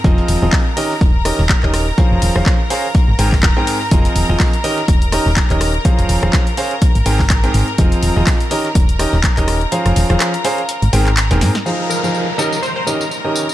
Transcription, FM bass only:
X:1
M:4/4
L:1/16
Q:"Swing 16ths" 1/4=124
K:Ebmix
V:1 name="FM bass" clef=bass
F,,, z E,,, E,,, z4 E,,,2 z E,,, z E,,,2 z | z F,,, E,,, E,,, z4 z A,,, A,,,2 E,,, z3 | F,,, z E,,, E,,, z4 E,,,2 z E,,, z E,,,2 z | z F,,, E,,, E,,, z4 z A,,, A,,,3 z A,,, z |
F,,, z E,,, E,,, z4 E,,,2 z E,,, z E,,,2 z | z F,,, E,,, E,,, z4 z A,,, A,,,3 E,,, A,, z | z16 |]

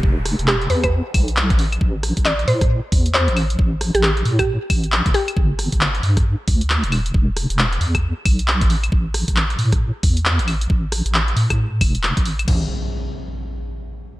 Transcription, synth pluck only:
X:1
M:4/4
L:1/16
Q:"Swing 16ths" 1/4=135
K:Am
V:1 name="Synth pluck"
z4 G z B B z8 | z4 d z c z4 z c z3 | z3 G G z2 G z6 G2 | z16 |
z16 | z16 | z16 | z16 |]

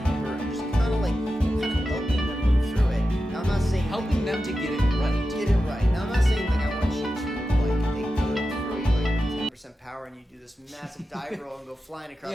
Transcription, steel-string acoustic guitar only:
X:1
M:4/4
L:1/8
Q:"Swing" 1/4=177
K:D
V:1 name="Steel-string acoustic guitar"
[D,A,DFA] [DFA] [A,DFA] [DFA] [D,A,DFA] [DFA] [A,DFA] [DFA] | [D,A,DFA] [FA] [A,DFA] [DFA] [D,A,DFA] [DFA] [A,DFA] [DFA] | [A,,E,G,CGA] [G,CGA] [G,CGA] [G,CGA] [A,,E,G,CGA] [G,CGA] [G,CGA] [G,CGA] | [D,A,DFA] [DFA] [A,DFA] [DFA] [D,A,DFA] [DFA] [A,DFA] [DFA] |
[A,,E,G,CGA] [G,CGA] [G,CGA] [G,CGA] [A,,E,G,CGA] [G,CGA] [G,CGA] [G,CGA] | [D,A,DFA] [DFA] [A,DFA] [DFA] [D,A,DFA] [DFA] [A,DFA] [DFA] | [D,A,DFA] [DFA] [A,DFA] [DFA] [D,A,DFA] [DFA] [A,DFA] [DFA] |]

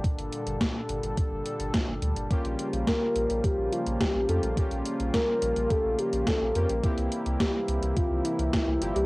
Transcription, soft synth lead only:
X:1
M:4/4
L:1/16
Q:1/4=106
K:Bblyd
V:1 name="Soft synth lead"
z16 | z4 B4 G2 F2 G2 A2 | z4 B4 A2 G2 A2 B2 | z4 G4 F2 E4 F G |]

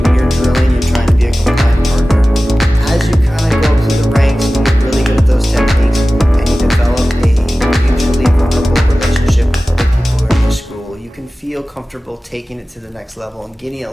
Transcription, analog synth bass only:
X:1
M:4/4
L:1/16
Q:1/4=117
K:A
V:1 name="Analog synth bass" clef=bass
E,,,3 E,,,3 E,,,3 E,,,2 B,,, z E,,,3 | A,,,3 A,,,3 A,,,3 A,,,2 E,,, z A,,,3 | A,,,3 A,,,3 A,,,3 A,,,2 E,,, z A,,,3 | E,,,3 E,,,3 E,,,3 E,,,2 B,,, z E,,,3 |
E,,,3 E,,,3 E,,,3 E,,, z E,,, z B,,,3 | A,,,2 z12 z2 |]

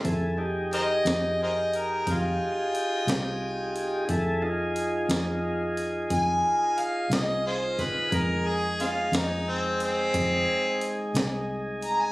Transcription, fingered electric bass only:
X:1
M:12/8
L:1/8
Q:3/8=59
K:Fm
V:1 name="Fingered electric bass" clef=bass
F,,3 F,,3 F,, z2 C,,3 | F,,3 F,,3 F,, z2 C,,3 | F,,3 F,,3 F,, z2 C,,3 |]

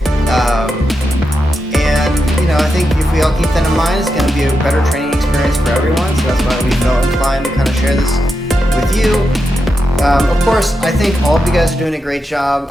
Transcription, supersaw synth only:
X:1
M:4/4
L:1/16
Q:1/4=142
K:Ddor
V:1 name="Supersaw synth"
[DAd]2 [DAd]2 z12 | [DAd]2 [DAd]2 z12 | [DAd]2 [DAd]2 z12 | [DAd]2 [DAd]2 z6 z [DAd] z4 |
[Fcf]2 [Fcf]2 z12 | [Fcf]2 [Fcf]2 z12 | [Fcf]2 [Fcf]2 z12 |]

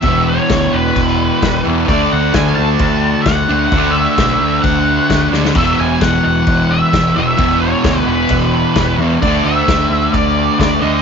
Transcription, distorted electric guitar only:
X:1
M:4/4
L:1/8
Q:1/4=131
K:Dlyd
V:1 name="Distorted electric guitar" clef=bass
[E,,B,,E,]6- [E,,B,,E,] [E,,B,,E,] | [D,A,D]6- [D,A,D] [D,A,D] | [D,A,D]6- [D,A,D] [D,A,D] | [E,,B,,E,]6- [E,,B,,E,] [E,,B,,E,] |
[E,,B,,E,]6- [E,,B,,E,] [E,,B,,E,] | [D,A,D]6- [D,A,D] [D,A,D] |]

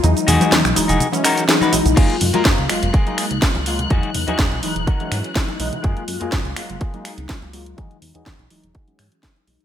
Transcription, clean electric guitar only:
X:1
M:4/4
L:1/16
Q:"Swing 16ths" 1/4=124
K:F#
V:1 name="Clean electric guitar"
z2 [DFG]2 z3 [DFG] z2 [DFA]2 z [DFB] z2 | [A,EG]2 z [A,EA]3 z2 [A,EG]2 z6 | [DFG]2 z [DFG]3 z2 [DFA]2 z6 | [A,EG]2 z [A,EG]3 z2 [A,EG]2 z6 |
[DFG]2 z [DFG]3 z2 [DFG]2 z6 |]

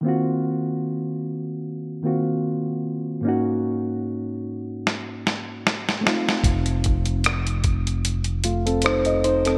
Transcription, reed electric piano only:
X:1
M:4/4
L:1/16
Q:"Swing 16ths" 1/4=75
K:Ebdor
V:1 name="Reed electric piano"
[E,B,CFG]8- [E,B,CFG]2 [E,B,CFG]6 | [A,,B,DEG]12- [A,,B,DEG]2 [=A,CEF]2- | [=A,CEF]8- [A,CEF]2 [A,F] [C=A] [Ec] e [Ec] [CA] |]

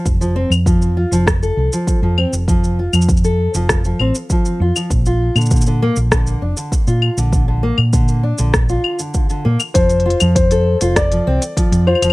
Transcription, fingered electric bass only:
X:1
M:4/4
L:1/16
Q:1/4=99
K:F
V:1 name="Fingered electric bass" clef=bass
F,,,3 F,,4 F,,,3 C,, z2 F,, z F,,,- | F,,,3 F,,4 F,,,3 A,,, z3 F,, z | B,,,3 B,,4 B,,,3 F,,, z2 B,, z B,,,- | B,,,3 B,,4 B,,,3 z4 B,, z |
F,,,3 F,,4 F,,,3 C,, z2 F,, z F,,, |]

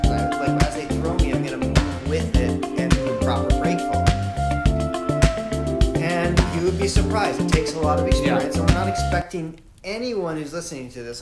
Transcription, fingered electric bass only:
X:1
M:4/4
L:1/16
Q:1/4=104
K:F
V:1 name="Fingered electric bass" clef=bass
D,,2 z D, z2 D,,2 z D, z D,, F,,2 E,,2 | F,,2 z F, z2 F,,2 z F, z F,, G,,2 _D,,2 | D,,2 z D, z2 D,,2 z D, z D,, F,,2 E,,2 | F,,2 z F, z2 F,,2 z F, z F,, G,,2 _D,,2 |]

